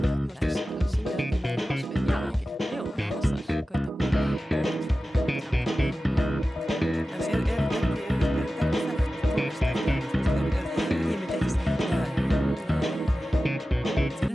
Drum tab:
CC |----------------|----------------|x---------------|----------------|
HH |x-xx-xxxxxxx--xx|x-xx--oxxxxx----|--x-x-x-x-x-x-x-|x-x-x-x-x-x-x-x-|
SD |----o--o--o-o---|----o--o--o----o|----o--o--o-o---|----o--o--o-o---|
BD |o--o--oo--o-----|o-o------o------|o-----o-o--o-o--|o-o-------o--o--|

CC |----------------|----------------|----------------|
HH |x-x-x-x-x-x-x-x-|x-x-x-x-x-o-x-x-|x-x-x-x-x-x-x-x-|
SD |----o--o--o-o-o-|----o--o--o-o---|----o--o--o-o-o-|
BD |o-----o-o--o-o--|o-o-------o-----|o-----o-o--o-o--|